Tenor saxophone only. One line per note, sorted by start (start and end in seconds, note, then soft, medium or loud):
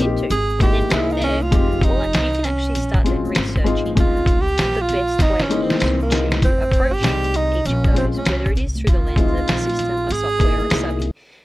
0.31 0.59 G#4 loud
0.62 0.95 G4 loud
0.93 1.13 E4 loud
1.12 1.22 D#4 medium
1.23 1.44 C#4 loud
1.42 1.85 F4 medium
1.84 2.46 D#4 loud
2.45 3.06 C#4 medium
4.00 4.42 F4 loud
4.41 4.83 G4 loud
4.81 5.23 F4 loud
5.22 5.44 D#4 loud
5.42 5.63 C#4 medium
5.62 6.02 C4 medium
6.02 6.30 A#3 medium
6.44 6.95 C4 loud
6.93 7.37 G4 loud
7.36 7.68 D#4 loud
7.66 7.96 C#4 medium
7.97 8.05 C4 medium
8.17 8.55 C#4 medium
8.88 10.13 F4 medium
10.12 11.03 G#4 loud